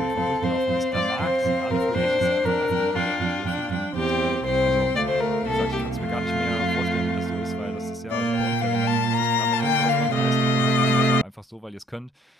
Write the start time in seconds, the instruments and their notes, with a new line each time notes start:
Already playing: viola C4, violin A4 F5
0.16 cello F2, viola C4, violin F5
0.42 cello F2, viola C4, violin C5 F5
0.68 cello F2, viola C4, violin F5
0.93 cello F2, viola C4, violin D5 F5
1.19 cello F2, viola C4, violin C5 F5
1.45 cello F2, viola C4, violin F5
1.70 cello F2, viola C4, violin A#4 F5
1.95 cello F2, viola D4, violin C5 G5
2.21 cello F2, viola D4, violin G5
2.45 cello F2, viola D4, violin A#4 G5
2.71 cello F2, viola D4, violin G5
2.95 cello F2, viola D4, violin F4 G5
3.20 cello F2, viola D4, violin G5
3.46 cello F2, viola D4, violin G5
3.70 cello F2, viola D4, violin G5
3.95 cello E2, viola C4, violin G4 G5
4.44 cello C2, viola C4, violin C5 G5
4.95 cello D2, viola A3, violin D5 F5
5.08 violin C5
5.20 violin A#4
5.46 cello C2, viola A#3, violin A4 E5
5.72 violin G4
5.98 cello F2, viola A3, violin F4 F5
8.10 cello A#2, viola A#3, violin F4 D5
8.36 violin G5
8.61 viola A#3, violin F4 F5
8.75 violin G5
8.87 violin A5
9.13 viola A#3, violin F4 A#5
9.53 violin A5
9.62 cello D3, violin G5
9.89 violin F5
10.13 cello C3, viola A3, violin F4 D#5